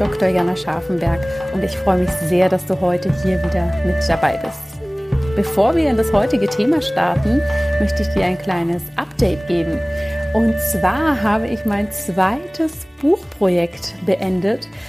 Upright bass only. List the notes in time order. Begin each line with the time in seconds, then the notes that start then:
0.06 D3
1.06 D2
2.08 D3
3.09 D2
4.10 D3
5.12 D2
6.13 D3
7.16 D2
8.17 D3
9.19 D2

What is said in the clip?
Dr. Jana Scharfenberg und ich freue mich sehr, dass du heute hier wieder mit dabei bist. Bevor wir in das heutige Thema starten, möchte ich dir ein kleines Update geben. Und zwar habe ich mein zweites Buchprojekt beendet.